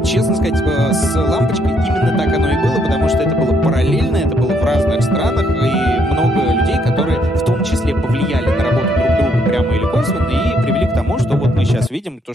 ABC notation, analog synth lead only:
X:1
M:4/4
L:1/16
Q:1/4=121
K:Em
V:1 name="Analog synth lead"
z4 g4 e6 f2 | g4 a3 g e6 z2 | z4 d4 e6 f2 | g8 B6 z2 |
z4 d4 e4 B3 d | e12 z4 |]